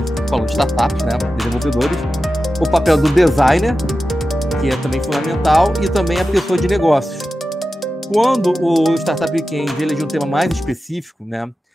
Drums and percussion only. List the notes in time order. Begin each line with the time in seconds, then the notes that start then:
0.07 closed hi-hat
0.17 closed hi-hat
0.28 closed hi-hat
0.48 closed hi-hat
0.55 closed hi-hat
0.62 closed hi-hat
0.69 closed hi-hat
0.79 closed hi-hat
0.90 closed hi-hat
1.00 closed hi-hat
1.11 closed hi-hat
1.20 closed hi-hat
1.41 clap, closed hi-hat
1.52 closed hi-hat
1.62 closed hi-hat
1.73 closed hi-hat
1.82 clap, closed hi-hat
1.93 closed hi-hat
2.14 closed hi-hat
2.24 closed hi-hat
2.35 closed hi-hat
2.44 closed hi-hat
2.55 closed hi-hat
2.65 closed hi-hat
2.76 closed hi-hat
2.86 open hi-hat
3.06 clap, closed hi-hat
3.17 closed hi-hat
3.27 closed hi-hat
3.38 closed hi-hat
3.48 closed hi-hat
3.59 closed hi-hat
3.79 closed hi-hat
3.89 closed hi-hat
4.00 closed hi-hat
4.10 closed hi-hat
4.21 closed hi-hat
4.31 closed hi-hat
4.42 closed hi-hat
4.51 closed hi-hat
4.72 clap, closed hi-hat
4.83 closed hi-hat
4.93 closed hi-hat
5.04 closed hi-hat
5.13 clap, closed hi-hat
5.24 closed hi-hat
5.45 closed hi-hat
5.55 closed hi-hat
5.66 closed hi-hat
5.75 closed hi-hat
5.86 closed hi-hat
5.96 closed hi-hat
6.07 closed hi-hat
6.17 clap, open hi-hat
6.37 clap, closed hi-hat
6.48 closed hi-hat
6.58 closed hi-hat
6.69 closed hi-hat
7.20 closed hi-hat
7.24 closed hi-hat
7.31 closed hi-hat
7.41 closed hi-hat
7.52 closed hi-hat
7.62 closed hi-hat
7.73 closed hi-hat
7.82 closed hi-hat
8.03 closed hi-hat
8.14 closed hi-hat
8.24 closed hi-hat
8.35 closed hi-hat
8.44 closed hi-hat
8.55 closed hi-hat
8.76 closed hi-hat
8.86 closed hi-hat
8.97 closed hi-hat
9.06 closed hi-hat
9.17 closed hi-hat
9.27 closed hi-hat
9.38 closed hi-hat
9.48 closed hi-hat
9.68 clap, closed hi-hat
9.79 closed hi-hat
9.89 closed hi-hat
10.00 closed hi-hat
10.10 closed hi-hat
10.21 closed hi-hat
10.41 closed hi-hat
10.51 kick, closed hi-hat
10.62 closed hi-hat